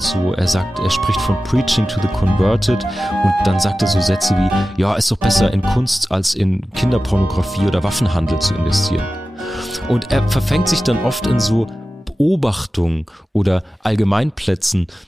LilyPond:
<<
  \new Staff \with { instrumentName = "Flute" } { \time 4/4 \key c \minor \tempo 4 = 107 r4 bes''16 c'''16 des'''8 c'''16 bes''8 r4 r16 | r4 f''16 g''16 aes''8. g''8 f''16 ees''8 fis''8 | g''16 r4 g''16 g''16 r16 g''16 r4. r16 | r1 |
r1 | r1 | }
  \new Staff \with { instrumentName = "Cavaquinho" } { \time 4/4 \key c \minor <ees' g' des'' ees''>16 <g' des'' ees''>16 r16 <g' des'' ees''>8 <g' des'' ees''>16 <ees' g' des'' ees''>8 <ees' g' des'' ees''>16 <g' des'' ees''>16 r16 <g' des'' ees''>16 <ees' g' des'' ees''>16 <g' des'' ees''>16 <ees' g' des'' ees''>16 <g' des'' ees''>16 | <g' c'' ees'' aes''>16 <c'' ees'' aes''>16 r16 <c'' ees'' aes''>8 <c'' ees'' aes''>16 <g' c'' ees'' aes''>8 <g' c'' ees'' aes''>16 <c'' ees'' aes''>16 r16 <c'' ees'' aes''>16 <g' c'' ees'' aes''>16 <c'' ees'' aes''>16 <g' c'' ees'' aes''>16 <c'' ees'' aes''>16 | <g' b' d''>16 r4 <g' b' d''>16 <g' b' d''>16 r16 <g' b' d''>16 r4. r16 | <ees' bes' c'' ees''>16 <bes' c'' ees''>16 r16 <bes' c'' ees''>8 <bes' c'' ees''>16 <ees' bes' c'' ees''>8 <ees' bes' c'' ees''>16 <bes' c'' ees''>16 r16 <bes' c'' ees''>16 <ees' bes' c'' ees''>16 <bes' c'' ees''>16 <ees' bes' c'' ees''>16 <bes' c'' ees''>16 |
<ees' bes' des'' ges''>16 <bes' des'' ges''>16 r16 <bes' des'' ges''>8 <bes' des'' ges''>16 <ees' bes' des'' ges''>8 <ges' aes' c'' ees''>16 <aes' c'' ees''>16 r16 <aes' c'' ees''>16 <ges' aes' c'' ees''>16 <aes' c'' ees''>16 <ges' aes' c'' ees''>16 <aes' c'' ees''>16 | <ees' bes' c'' ees''>8 r2. r8 | }
  \new Staff \with { instrumentName = "Nylon-string guitar" } { \time 4/4 \key c \minor << { <bes des' g'>8 r16 <bes des' g'>8. <bes des' g'>16 r16 <bes des' g'>8. <bes des' g'>8. <bes des' g'>16 r16 | <g c' ees'>8 r16 <g c' ees'>8. <g c' ees'>16 r16 <g c' ees'>8. <g c' ees'>8. <g c' ees'>8 | <g b d'>16 r4 <g b d'>16 <g b d'>16 r16 <g b d'>16 r4. r16 | <bes ees' g'>8. <bes ees' g'>8. <bes ees' g'>16 r16 <bes ees' g'>8. <bes ees' g'>8. <bes ees' g'>16 r16 |
<bes des' ges'>8. <bes des' ges'>8. <bes des' ges'>16 r16 <ges c' ees'>8. <ges c' ees'>8. <ges c' ees'>16 r16 | <c g bes ees'>8 r2. r8 | } \\ { ees4 bes,4 ees4 bes,4 | aes,4 ees4 aes,4 ees4 | r1 | c4 g,4 c4 g,4 |
ees4 bes,4 aes,4 ees4 | r1 | } >> }
  \new Staff \with { instrumentName = "Upright bass" } { \clef bass \time 4/4 \key c \minor ees,8. bes,,16 bes,,4 bes,,8. ees,16 bes,,8. bes,,16 | aes,,8. ees,16 ees,4 ees,8. aes,,16 ees,8. fis,,16 | g,,16 r4 g,,16 g,,16 r16 g,,16 r4. r16 | c,4 c,8 c,8 c,4 g,8 g,16 r16 |
ees,4 ees,8 ees,8 aes,,4 ees,8 ees,16 r16 | c,8 r2. r8 | }
>>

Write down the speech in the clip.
So, er sagt, er spricht von Preaching to the Converted und dann sagt er so Sätze wie, ja, ist doch besser in Kunst als in Kinderpornografie oder Waffenhandel zu investieren. Und er verfängt sich dann oft in so Beobachtungen oder Allgemeinplätzen,